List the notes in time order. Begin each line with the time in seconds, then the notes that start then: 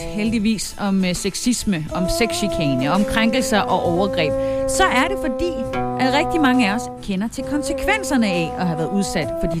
Already playing: E3
1.92 E4
2.75 E4
2.83 C4
3.55 B3
3.96 C4
5.73 B2 B3
7.39 C4
8.26 C4
8.39 B3
9.24 E4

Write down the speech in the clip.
heldigvis, om uh, sexisme, om sexchikane, om krænkelser og overgreb, så er det fordi, at rigtig mange af os kender til konsekvenserne af at have været udsat for de